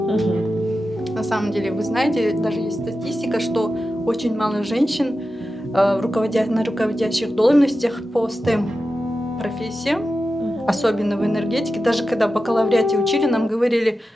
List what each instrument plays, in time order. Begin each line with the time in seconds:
Already playing: grand piano G2 E3 G3 B3, french horn G4
0.14 grand piano A2, french horn A4
0.36 grand piano E3
0.55 grand piano F#3
0.76 grand piano A3
0.98 grand piano C4, french horn F#4
1.20 grand piano A3
1.41 grand piano C4, french horn E4
1.63 grand piano A3
1.85 grand piano C4
2.08 grand piano F#3
2.31 grand piano E3
2.53 grand piano F#3
2.78 grand piano B2, french horn E4
3.02 grand piano F#3
3.26 grand piano B3
3.50 grand piano F#3
3.75 grand piano B3
3.98 grand piano F#3
4.21 grand piano B3, french horn D#4
4.45 grand piano F#3
4.67 grand piano B3
4.92 grand piano F#3
5.17 grand piano B3
5.41 grand piano F#3
5.64 grand piano B2
5.87 grand piano B3
6.10 grand piano F#3
6.32 grand piano B3
6.57 grand piano F#3
6.80 grand piano B3
7.03 grand piano F#3
7.26 grand piano B3
7.50 grand piano F#3
7.73 grand piano B3
7.97 grand piano F#3
8.21 grand piano B3
8.43 grand piano E1 E2, french horn B3
9.90 french horn E4
10.57 french horn C4
10.76 french horn D4
11.17 grand piano E3 G3 B3, french horn E4
12.46 french horn G4
13.30 french horn D4